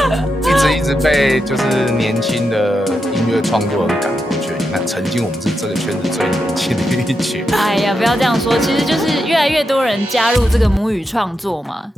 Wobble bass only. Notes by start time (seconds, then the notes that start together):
Already playing: G#1
1.13 C#2
1.58 C#2
2.86 F2
3.43 C#2
4.75 F2
5.74 G#1
6.19 G#1
7.47 B1
8.05 G#1
8.50 C#2
9.07 G#1
10.36 C#2